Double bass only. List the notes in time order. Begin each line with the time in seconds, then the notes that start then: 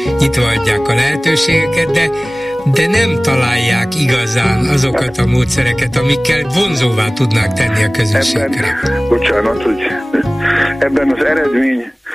0.06 C#2
1.50 G#1
2.95 F#2
4.43 C#2
5.19 C#2
5.38 E1
5.56 F#1
5.74 A#1
5.93 B1
7.41 F#2
8.83 C#2
10.24 G#1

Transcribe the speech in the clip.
nyitva adják a lehetőségeket, de, de nem találják igazán azokat a módszereket, amikkel vonzóvá tudnák tenni a közösségre. Ebben, bocsánat, hogy ebben az eredmény